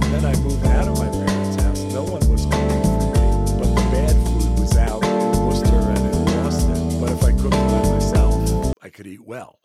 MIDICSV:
0, 0, Header, 1, 4, 480
1, 0, Start_track
1, 0, Tempo, 625000
1, 500, Time_signature, 4, 2, 24, 8
1, 6705, End_track
2, 0, Start_track
2, 0, Title_t, "Synth keys"
2, 0, Program_c, 0, 88
2, 0, Control_c, 0, 64, 127
2, 0, Note_on_c, 0, 55, 71
2, 0, Note_on_c, 0, 57, 67
2, 0, Note_on_c, 0, 60, 66
2, 0, Note_on_c, 0, 64, 65
2, 0, Note_on_c, 0, 69, 83
2, 476, Note_off_c, 0, 55, 0
2, 476, Note_on_c, 0, 55, 72
2, 486, Note_off_c, 0, 60, 0
2, 486, Note_on_c, 0, 60, 66
2, 492, Note_on_c, 0, 62, 70
2, 501, Note_off_c, 0, 64, 0
2, 501, Note_on_c, 0, 64, 66
2, 509, Note_off_c, 0, 57, 0
2, 509, Control_c, 0, 64, 0
2, 511, Note_off_c, 0, 69, 0
2, 511, Note_on_c, 0, 69, 82
2, 639, Control_c, 0, 64, 127
2, 1901, Note_off_c, 0, 55, 0
2, 1906, Note_off_c, 0, 60, 0
2, 1909, Note_off_c, 0, 62, 0
2, 1914, Note_off_c, 0, 64, 0
2, 1919, Note_off_c, 0, 69, 0
2, 1926, Note_on_c, 0, 55, 83
2, 1932, Note_on_c, 0, 60, 80
2, 1937, Note_on_c, 0, 62, 73
2, 1940, Note_on_c, 0, 64, 77
2, 1945, Note_on_c, 0, 69, 91
2, 2386, Note_off_c, 0, 55, 0
2, 2389, Note_off_c, 0, 60, 0
2, 2392, Note_off_c, 0, 62, 0
2, 2393, Note_off_c, 0, 64, 0
2, 2396, Note_off_c, 0, 69, 0
2, 2404, Note_on_c, 0, 55, 80
2, 2412, Note_on_c, 0, 58, 69
2, 2424, Note_on_c, 0, 62, 64
2, 2430, Control_c, 0, 64, 0
2, 2433, Note_on_c, 0, 65, 67
2, 2441, Note_on_c, 0, 69, 78
2, 2555, Control_c, 0, 64, 127
2, 3825, Note_off_c, 0, 55, 0
2, 3829, Note_off_c, 0, 58, 0
2, 3835, Note_off_c, 0, 62, 0
2, 3840, Note_off_c, 0, 65, 0
2, 3844, Note_off_c, 0, 69, 0
2, 3850, Note_on_c, 0, 55, 88
2, 3855, Note_on_c, 0, 58, 81
2, 3858, Note_on_c, 0, 62, 82
2, 3863, Note_on_c, 0, 65, 81
2, 3866, Note_on_c, 0, 69, 101
2, 4308, Note_off_c, 0, 55, 0
2, 4311, Note_off_c, 0, 58, 0
2, 4312, Note_off_c, 0, 62, 0
2, 4315, Note_off_c, 0, 65, 0
2, 4316, Note_off_c, 0, 69, 0
2, 4320, Note_on_c, 0, 55, 77
2, 4326, Note_on_c, 0, 58, 67
2, 4335, Note_on_c, 0, 62, 68
2, 4346, Note_on_c, 0, 64, 71
2, 4351, Control_c, 0, 64, 0
2, 4353, Note_on_c, 0, 69, 84
2, 4464, Control_c, 0, 64, 127
2, 5743, Note_off_c, 0, 55, 0
2, 5746, Note_off_c, 0, 58, 0
2, 5751, Note_off_c, 0, 62, 0
2, 5757, Note_off_c, 0, 64, 0
2, 5760, Note_off_c, 0, 69, 0
2, 5771, Note_on_c, 0, 55, 84
2, 5777, Note_on_c, 0, 58, 77
2, 5780, Note_on_c, 0, 62, 82
2, 5784, Note_on_c, 0, 64, 82
2, 5788, Note_on_c, 0, 69, 96
2, 6229, Note_off_c, 0, 55, 0
2, 6232, Note_off_c, 0, 58, 0
2, 6233, Note_off_c, 0, 62, 0
2, 6235, Note_off_c, 0, 64, 0
2, 6237, Note_off_c, 0, 69, 0
2, 6241, Note_on_c, 0, 55, 77
2, 6250, Note_on_c, 0, 57, 67
2, 6258, Note_on_c, 0, 60, 67
2, 6267, Note_on_c, 0, 64, 72
2, 6269, Control_c, 0, 64, 0
2, 6278, Note_on_c, 0, 69, 80
2, 6395, Control_c, 0, 64, 127
2, 6705, Note_off_c, 0, 55, 0
2, 6705, Note_off_c, 0, 57, 0
2, 6705, Note_off_c, 0, 60, 0
2, 6705, Note_off_c, 0, 64, 0
2, 6705, Note_off_c, 0, 69, 0
2, 6705, End_track
3, 0, Start_track
3, 0, Title_t, "Fretless electric bass"
3, 0, Program_c, 1, 35
3, 21, Note_on_c, 1, 38, 83
3, 387, Note_off_c, 1, 38, 0
3, 387, Note_on_c, 1, 31, 71
3, 464, Note_off_c, 1, 31, 0
3, 500, Note_on_c, 1, 38, 89
3, 803, Note_off_c, 1, 38, 0
3, 868, Note_on_c, 1, 43, 80
3, 1643, Note_off_c, 1, 43, 0
3, 1702, Note_on_c, 1, 38, 80
3, 2125, Note_off_c, 1, 38, 0
3, 2181, Note_on_c, 1, 33, 79
3, 2350, Note_off_c, 1, 33, 0
3, 2423, Note_on_c, 1, 31, 85
3, 2725, Note_off_c, 1, 31, 0
3, 2791, Note_on_c, 1, 34, 84
3, 3565, Note_off_c, 1, 34, 0
3, 3621, Note_on_c, 1, 29, 83
3, 3708, Note_off_c, 1, 29, 0
3, 4099, Note_on_c, 1, 31, 81
3, 4269, Note_off_c, 1, 31, 0
3, 4340, Note_on_c, 1, 36, 90
3, 4643, Note_off_c, 1, 36, 0
3, 4708, Note_on_c, 1, 40, 83
3, 5483, Note_off_c, 1, 40, 0
3, 5541, Note_on_c, 1, 36, 79
3, 5964, Note_off_c, 1, 36, 0
3, 6021, Note_on_c, 1, 31, 84
3, 6190, Note_off_c, 1, 31, 0
3, 6261, Note_on_c, 1, 33, 92
3, 6564, Note_off_c, 1, 33, 0
3, 6630, Note_on_c, 1, 36, 85
3, 6705, Note_off_c, 1, 36, 0
3, 6705, End_track
4, 0, Start_track
4, 0, Title_t, "Drums"
4, 14, Note_on_c, 9, 37, 95
4, 15, Note_on_c, 9, 82, 56
4, 16, Note_on_c, 9, 64, 83
4, 25, Note_on_c, 9, 46, 64
4, 91, Note_off_c, 9, 37, 0
4, 92, Note_off_c, 9, 82, 0
4, 93, Note_off_c, 9, 64, 0
4, 101, Note_off_c, 9, 46, 0
4, 142, Note_on_c, 9, 46, 63
4, 143, Note_on_c, 9, 82, 43
4, 219, Note_off_c, 9, 46, 0
4, 220, Note_off_c, 9, 82, 0
4, 257, Note_on_c, 9, 60, 73
4, 260, Note_on_c, 9, 82, 82
4, 261, Note_on_c, 9, 63, 85
4, 261, Note_on_c, 9, 64, 82
4, 334, Note_off_c, 9, 60, 0
4, 337, Note_off_c, 9, 82, 0
4, 338, Note_off_c, 9, 63, 0
4, 338, Note_off_c, 9, 64, 0
4, 378, Note_on_c, 9, 82, 49
4, 380, Note_on_c, 9, 46, 55
4, 455, Note_off_c, 9, 82, 0
4, 456, Note_off_c, 9, 46, 0
4, 492, Note_on_c, 9, 46, 63
4, 497, Note_on_c, 9, 82, 57
4, 501, Note_on_c, 9, 36, 117
4, 569, Note_off_c, 9, 46, 0
4, 573, Note_off_c, 9, 82, 0
4, 577, Note_off_c, 9, 36, 0
4, 630, Note_on_c, 9, 82, 36
4, 707, Note_off_c, 9, 82, 0
4, 733, Note_on_c, 9, 82, 83
4, 739, Note_on_c, 9, 46, 40
4, 740, Note_on_c, 9, 60, 45
4, 809, Note_off_c, 9, 82, 0
4, 816, Note_off_c, 9, 46, 0
4, 817, Note_off_c, 9, 60, 0
4, 865, Note_on_c, 9, 82, 47
4, 868, Note_on_c, 9, 46, 50
4, 942, Note_off_c, 9, 82, 0
4, 945, Note_off_c, 9, 46, 0
4, 974, Note_on_c, 9, 46, 62
4, 978, Note_on_c, 9, 37, 89
4, 980, Note_on_c, 9, 63, 83
4, 980, Note_on_c, 9, 82, 59
4, 1051, Note_off_c, 9, 46, 0
4, 1055, Note_off_c, 9, 37, 0
4, 1057, Note_off_c, 9, 63, 0
4, 1057, Note_off_c, 9, 82, 0
4, 1105, Note_on_c, 9, 82, 35
4, 1182, Note_off_c, 9, 82, 0
4, 1216, Note_on_c, 9, 60, 77
4, 1218, Note_on_c, 9, 82, 79
4, 1222, Note_on_c, 9, 36, 55
4, 1293, Note_off_c, 9, 60, 0
4, 1294, Note_off_c, 9, 82, 0
4, 1299, Note_off_c, 9, 36, 0
4, 1343, Note_on_c, 9, 46, 52
4, 1345, Note_on_c, 9, 82, 47
4, 1420, Note_off_c, 9, 46, 0
4, 1421, Note_off_c, 9, 82, 0
4, 1454, Note_on_c, 9, 46, 62
4, 1456, Note_on_c, 9, 82, 52
4, 1531, Note_off_c, 9, 46, 0
4, 1533, Note_off_c, 9, 82, 0
4, 1585, Note_on_c, 9, 82, 36
4, 1591, Note_on_c, 9, 63, 57
4, 1594, Note_on_c, 9, 60, 48
4, 1662, Note_off_c, 9, 82, 0
4, 1668, Note_off_c, 9, 63, 0
4, 1670, Note_off_c, 9, 60, 0
4, 1699, Note_on_c, 9, 82, 85
4, 1703, Note_on_c, 9, 36, 93
4, 1775, Note_off_c, 9, 82, 0
4, 1780, Note_off_c, 9, 36, 0
4, 1822, Note_on_c, 9, 82, 44
4, 1827, Note_on_c, 9, 46, 51
4, 1899, Note_off_c, 9, 82, 0
4, 1904, Note_off_c, 9, 46, 0
4, 1930, Note_on_c, 9, 82, 50
4, 1934, Note_on_c, 9, 46, 59
4, 1938, Note_on_c, 9, 37, 92
4, 1943, Note_on_c, 9, 64, 78
4, 2007, Note_off_c, 9, 82, 0
4, 2011, Note_off_c, 9, 46, 0
4, 2015, Note_off_c, 9, 37, 0
4, 2020, Note_off_c, 9, 64, 0
4, 2063, Note_on_c, 9, 46, 57
4, 2068, Note_on_c, 9, 82, 41
4, 2075, Note_on_c, 9, 60, 73
4, 2140, Note_off_c, 9, 46, 0
4, 2145, Note_off_c, 9, 82, 0
4, 2152, Note_off_c, 9, 60, 0
4, 2179, Note_on_c, 9, 64, 84
4, 2181, Note_on_c, 9, 63, 92
4, 2181, Note_on_c, 9, 82, 76
4, 2256, Note_off_c, 9, 64, 0
4, 2258, Note_off_c, 9, 63, 0
4, 2258, Note_off_c, 9, 82, 0
4, 2305, Note_on_c, 9, 82, 46
4, 2309, Note_on_c, 9, 46, 52
4, 2382, Note_off_c, 9, 82, 0
4, 2386, Note_off_c, 9, 46, 0
4, 2415, Note_on_c, 9, 82, 58
4, 2416, Note_on_c, 9, 46, 64
4, 2422, Note_on_c, 9, 60, 46
4, 2423, Note_on_c, 9, 36, 115
4, 2492, Note_off_c, 9, 82, 0
4, 2493, Note_off_c, 9, 46, 0
4, 2499, Note_off_c, 9, 60, 0
4, 2500, Note_off_c, 9, 36, 0
4, 2548, Note_on_c, 9, 82, 35
4, 2625, Note_off_c, 9, 82, 0
4, 2656, Note_on_c, 9, 46, 40
4, 2662, Note_on_c, 9, 82, 71
4, 2733, Note_off_c, 9, 46, 0
4, 2739, Note_off_c, 9, 82, 0
4, 2784, Note_on_c, 9, 46, 58
4, 2789, Note_on_c, 9, 82, 46
4, 2861, Note_off_c, 9, 46, 0
4, 2865, Note_off_c, 9, 82, 0
4, 2892, Note_on_c, 9, 46, 60
4, 2894, Note_on_c, 9, 37, 83
4, 2900, Note_on_c, 9, 60, 66
4, 2901, Note_on_c, 9, 82, 54
4, 2903, Note_on_c, 9, 63, 89
4, 2969, Note_off_c, 9, 46, 0
4, 2971, Note_off_c, 9, 37, 0
4, 2976, Note_off_c, 9, 60, 0
4, 2978, Note_off_c, 9, 82, 0
4, 2979, Note_off_c, 9, 63, 0
4, 3028, Note_on_c, 9, 82, 34
4, 3105, Note_off_c, 9, 82, 0
4, 3135, Note_on_c, 9, 82, 78
4, 3142, Note_on_c, 9, 36, 54
4, 3212, Note_off_c, 9, 82, 0
4, 3219, Note_off_c, 9, 36, 0
4, 3264, Note_on_c, 9, 82, 49
4, 3265, Note_on_c, 9, 46, 57
4, 3271, Note_on_c, 9, 60, 53
4, 3341, Note_off_c, 9, 82, 0
4, 3342, Note_off_c, 9, 46, 0
4, 3348, Note_off_c, 9, 60, 0
4, 3371, Note_on_c, 9, 46, 56
4, 3382, Note_on_c, 9, 82, 58
4, 3448, Note_off_c, 9, 46, 0
4, 3458, Note_off_c, 9, 82, 0
4, 3506, Note_on_c, 9, 82, 37
4, 3513, Note_on_c, 9, 63, 61
4, 3583, Note_off_c, 9, 82, 0
4, 3590, Note_off_c, 9, 63, 0
4, 3615, Note_on_c, 9, 82, 83
4, 3621, Note_on_c, 9, 36, 92
4, 3692, Note_off_c, 9, 82, 0
4, 3698, Note_off_c, 9, 36, 0
4, 3743, Note_on_c, 9, 46, 58
4, 3743, Note_on_c, 9, 60, 62
4, 3745, Note_on_c, 9, 82, 46
4, 3820, Note_off_c, 9, 46, 0
4, 3820, Note_off_c, 9, 60, 0
4, 3822, Note_off_c, 9, 82, 0
4, 3858, Note_on_c, 9, 82, 52
4, 3861, Note_on_c, 9, 46, 58
4, 3863, Note_on_c, 9, 37, 88
4, 3863, Note_on_c, 9, 64, 69
4, 3935, Note_off_c, 9, 82, 0
4, 3938, Note_off_c, 9, 46, 0
4, 3940, Note_off_c, 9, 37, 0
4, 3940, Note_off_c, 9, 64, 0
4, 3990, Note_on_c, 9, 46, 59
4, 3994, Note_on_c, 9, 82, 37
4, 4067, Note_off_c, 9, 46, 0
4, 4071, Note_off_c, 9, 82, 0
4, 4093, Note_on_c, 9, 64, 82
4, 4097, Note_on_c, 9, 63, 78
4, 4099, Note_on_c, 9, 82, 81
4, 4100, Note_on_c, 9, 60, 53
4, 4170, Note_off_c, 9, 64, 0
4, 4174, Note_off_c, 9, 63, 0
4, 4176, Note_off_c, 9, 82, 0
4, 4177, Note_off_c, 9, 60, 0
4, 4226, Note_on_c, 9, 46, 57
4, 4228, Note_on_c, 9, 82, 48
4, 4302, Note_off_c, 9, 46, 0
4, 4305, Note_off_c, 9, 82, 0
4, 4334, Note_on_c, 9, 46, 62
4, 4337, Note_on_c, 9, 82, 54
4, 4340, Note_on_c, 9, 36, 114
4, 4411, Note_off_c, 9, 46, 0
4, 4414, Note_off_c, 9, 82, 0
4, 4417, Note_off_c, 9, 36, 0
4, 4464, Note_on_c, 9, 82, 33
4, 4541, Note_off_c, 9, 82, 0
4, 4577, Note_on_c, 9, 46, 52
4, 4577, Note_on_c, 9, 82, 67
4, 4578, Note_on_c, 9, 60, 83
4, 4654, Note_off_c, 9, 46, 0
4, 4654, Note_off_c, 9, 60, 0
4, 4654, Note_off_c, 9, 82, 0
4, 4705, Note_on_c, 9, 82, 43
4, 4706, Note_on_c, 9, 46, 53
4, 4782, Note_off_c, 9, 46, 0
4, 4782, Note_off_c, 9, 82, 0
4, 4816, Note_on_c, 9, 37, 88
4, 4816, Note_on_c, 9, 46, 64
4, 4817, Note_on_c, 9, 63, 84
4, 4818, Note_on_c, 9, 82, 54
4, 4892, Note_off_c, 9, 37, 0
4, 4893, Note_off_c, 9, 46, 0
4, 4894, Note_off_c, 9, 63, 0
4, 4895, Note_off_c, 9, 82, 0
4, 4944, Note_on_c, 9, 82, 34
4, 4955, Note_on_c, 9, 60, 49
4, 5021, Note_off_c, 9, 82, 0
4, 5032, Note_off_c, 9, 60, 0
4, 5061, Note_on_c, 9, 36, 53
4, 5062, Note_on_c, 9, 82, 75
4, 5138, Note_off_c, 9, 36, 0
4, 5138, Note_off_c, 9, 82, 0
4, 5182, Note_on_c, 9, 46, 52
4, 5182, Note_on_c, 9, 82, 44
4, 5259, Note_off_c, 9, 46, 0
4, 5259, Note_off_c, 9, 82, 0
4, 5297, Note_on_c, 9, 46, 65
4, 5299, Note_on_c, 9, 82, 54
4, 5373, Note_off_c, 9, 46, 0
4, 5376, Note_off_c, 9, 82, 0
4, 5429, Note_on_c, 9, 82, 39
4, 5433, Note_on_c, 9, 63, 59
4, 5434, Note_on_c, 9, 60, 81
4, 5505, Note_off_c, 9, 82, 0
4, 5510, Note_off_c, 9, 63, 0
4, 5511, Note_off_c, 9, 60, 0
4, 5539, Note_on_c, 9, 82, 86
4, 5541, Note_on_c, 9, 36, 93
4, 5616, Note_off_c, 9, 82, 0
4, 5618, Note_off_c, 9, 36, 0
4, 5663, Note_on_c, 9, 46, 54
4, 5669, Note_on_c, 9, 82, 46
4, 5740, Note_off_c, 9, 46, 0
4, 5745, Note_off_c, 9, 82, 0
4, 5774, Note_on_c, 9, 37, 95
4, 5779, Note_on_c, 9, 82, 58
4, 5780, Note_on_c, 9, 64, 82
4, 5781, Note_on_c, 9, 60, 52
4, 5782, Note_on_c, 9, 46, 68
4, 5851, Note_off_c, 9, 37, 0
4, 5855, Note_off_c, 9, 82, 0
4, 5856, Note_off_c, 9, 64, 0
4, 5858, Note_off_c, 9, 46, 0
4, 5858, Note_off_c, 9, 60, 0
4, 5901, Note_on_c, 9, 82, 42
4, 5903, Note_on_c, 9, 46, 67
4, 5977, Note_off_c, 9, 82, 0
4, 5980, Note_off_c, 9, 46, 0
4, 6018, Note_on_c, 9, 63, 75
4, 6018, Note_on_c, 9, 64, 83
4, 6021, Note_on_c, 9, 82, 84
4, 6094, Note_off_c, 9, 63, 0
4, 6095, Note_off_c, 9, 64, 0
4, 6098, Note_off_c, 9, 82, 0
4, 6146, Note_on_c, 9, 82, 52
4, 6149, Note_on_c, 9, 46, 57
4, 6222, Note_off_c, 9, 82, 0
4, 6226, Note_off_c, 9, 46, 0
4, 6255, Note_on_c, 9, 46, 64
4, 6259, Note_on_c, 9, 60, 86
4, 6262, Note_on_c, 9, 36, 105
4, 6265, Note_on_c, 9, 82, 57
4, 6331, Note_off_c, 9, 46, 0
4, 6336, Note_off_c, 9, 60, 0
4, 6338, Note_off_c, 9, 36, 0
4, 6342, Note_off_c, 9, 82, 0
4, 6382, Note_on_c, 9, 82, 42
4, 6459, Note_off_c, 9, 82, 0
4, 6495, Note_on_c, 9, 46, 43
4, 6501, Note_on_c, 9, 82, 75
4, 6572, Note_off_c, 9, 46, 0
4, 6578, Note_off_c, 9, 82, 0
4, 6622, Note_on_c, 9, 60, 54
4, 6626, Note_on_c, 9, 46, 53
4, 6631, Note_on_c, 9, 82, 44
4, 6699, Note_off_c, 9, 60, 0
4, 6703, Note_off_c, 9, 46, 0
4, 6705, Note_off_c, 9, 82, 0
4, 6705, End_track
0, 0, End_of_file